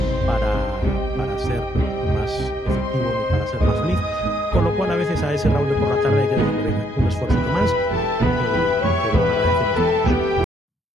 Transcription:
Already playing: C3 G3 C4 D#4 G4 C5 D#5 G5 C6
0.21 C2 C3 C4, taiko low
0.52 C2 C3 C4 D#4
0.82 C2 C3 G3 C4 G4 G5, taiko
1.14 C2 C3 C4
1.44 C2 C3 C4 D#4, taiko low
1.75 C2 C3 G3 C4 G4 G5, taiko
2.06 C2 C3 C4, taiko low
2.38 C2 C3 C4 D#4
2.67 C2 C3 G3 C4 C5 C6, taiko
2.99 C2 C3 C4
3.30 C2 C3 C4 D#4, taiko low
3.60 G#1 G#2 G#3 B3 D#4 G#4 B4 D#5 G#5 D#6, taiko
3.91 G#1 G#2 B3, taiko low
4.22 G#1 G#2 B3 D#4
4.52 G#1 G#2 G#3 B3 G#4 G#5, taiko
4.84 G#1 G#2 B3
5.14 G#1 G#2 B3 D#4, taiko low
5.44 G#1 G#2 G#3 B3 G#4 G#5, taiko
5.76 G#1 G#2 B3, taiko low
6.07 G#1 G#2 B3 D#4
6.37 G#1 G#2 G#3 B3 D#4 D#5, taiko mid
6.68 G#1 G#2 B3, taiko low-mid
6.99 G#1 G#2 B3 D#4, taiko low
7.28 E1 E2 B3 E4 G4 B4 E5 G5 B5, taiko
7.60 E1 E2 B3 E4, taiko low
7.90 E1 E2 B3 G4 A4 A5
8.21 E1 E2 B3 B4 B5, taiko
8.53 E1 E2 B3 E4
8.82 E1 E2 B3 G4 C#5 C#6, taiko low
9.13 E1 E2 B3 B4 B5, taiko
9.44 E1 E2 B3 E4, taiko low
9.74 E1 E2 B3 G4 A4 A5
10.05 E1 E2 B3 G4 G5, taiko
10.37 E1 E2 B3 E4

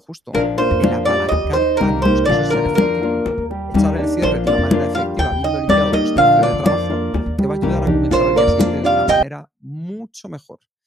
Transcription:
0.33 A#1 F3 A#3 D4 F4 A#4, high bongo, high conga
0.58 A#3 D4 F4 A#4 C5, high bongo, high conga
0.71 F2
0.82 F3 A#3 D4 F4, high bongo, high conga
1.05 G3 A#3 D4 F4 G4 D5, high conga
1.29 D#2 D#5, muted nylon-string guitar stroke, high bongo, high conga
1.44 D#2
1.53 D#4 C5 D#5, high bongo, high conga
1.77 C2 D#3 A#4, high bongo, low bongo, high conga
1.81 G3 A#3 D#4 G4
2.02 A#3 G4 A#4 C5, high bongo, high conga
2.06 A#3 D#4
2.26 A#1 D3 F3 D4 D5
2.30 A#3 D4 F4, high bongo, high conga
2.50 A#3 F4 A#4, high bongo, high conga
2.54 D4
2.65 F2
2.75 F3 A#3 D4 F4 A#4, high bongo, high conga
2.80 F4
3.01 A#3 D4 F4 A#4, high conga
3.25 D#2, muted nylon-string guitar stroke, high bongo, high conga
3.38 D#2
3.50 G3 G4, high bongo, high conga
3.74 D#2 D#3 G3 A#3 D#4 G4, high bongo, low bongo, high conga
3.98 A#3 D4 D#4 G4 D5, high bongo
4.22 A#1 F3 A#3 D4 F4 C5, high bongo, high conga
4.47 A#3 D4 F4 A#4 D5, high bongo, high conga
4.58 F2
4.71 F3 A#3 D4 F4, high bongo, high conga
4.95 G3 A#3 D4 F4 G4 F5, high conga
5.18 D#2 G5, muted nylon-string guitar stroke, high bongo, high conga
5.31 D#2
5.44 D#4 D#5, high bongo, high conga
5.68 D#2 D#3 G3 A#3 D#4 G4 D5, high bongo, low bongo, high conga
5.92 A#3 D#4 G4 A#4 D#5, high bongo, high conga
6.16 A#1 D3 F3 A#3 D4 F4 F5, high bongo, high conga
6.40 A#3 D4 F4 D5, high bongo, high conga
6.53 F2
6.65 F3 A#3 D4 F4 D5, high bongo, high conga
6.90 A#3 D4 F4 A#4, high conga
7.14 D#2, muted nylon-string guitar stroke, high bongo, high conga
7.26 D#2
7.39 G3 G4, high bongo, high conga
7.62 C2 D#3 G3 A#3 D#4 G4, high bongo, low bongo
7.87 A#3 D4 D#4 G4 D5, high bongo, low conga
8.10 A#1 F3 A#3 D4 F4 C5, high bongo, maracas
8.35 A#3 D4 F4 A#4 D5, high bongo, high conga
8.47 F2
8.59 F3 A#3 D4 F4, high bongo, high conga, maracas
8.84 G3 A#3 D4 F4 G4 D5 F5, high conga, maracas
9.08 D#2 D#5 G5, muted nylon-string guitar stroke, high bongo, high conga, maracas

